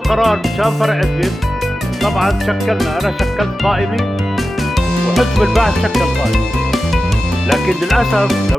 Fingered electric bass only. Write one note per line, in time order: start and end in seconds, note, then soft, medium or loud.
0.04 0.14 D2 loud
0.25 0.34 F2 medium
0.44 0.53 A1 medium
0.54 0.63 D2 medium
0.64 1.19 D3 medium
1.22 1.32 A1 medium
1.42 1.51 G1 medium
1.62 1.71 G1 loud
1.81 1.91 B1 medium
2.01 2.11 D2 loud
2.11 2.20 G1 medium
2.21 2.77 G2 medium
2.80 2.89 F1 medium
3.00 3.09 D2 medium
3.20 3.29 G1 loud
3.40 3.49 B1 medium
3.60 3.69 D2 loud
3.70 3.79 G1 medium
3.80 4.34 G2 medium
4.38 4.47 F1 medium
4.58 4.67 D2 medium
4.77 4.86 F2 loud
4.87 5.14 F3 medium
5.16 5.34 C2 medium
5.36 5.54 A2 loud
5.65 5.74 E2 loud
5.75 5.84 F2 loud
5.95 6.21 C2 medium
6.24 6.42 A2 medium
6.53 6.71 C2 medium
6.82 7.00 E2 medium
7.03 7.12 F2 medium
7.12 7.21 A2 loud
7.23 7.49 F2 medium
7.51 7.69 D2 medium
7.91 7.99 C2 loud
8.00 8.27 C3 medium
8.30 8.48 G2 loud
8.49 8.55 E2 loud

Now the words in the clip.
قرار بشان فرع إدلب طبعا شكلنا أنا شكلت قائمه وحزب البعث شكل قائمه لكن للأسف لو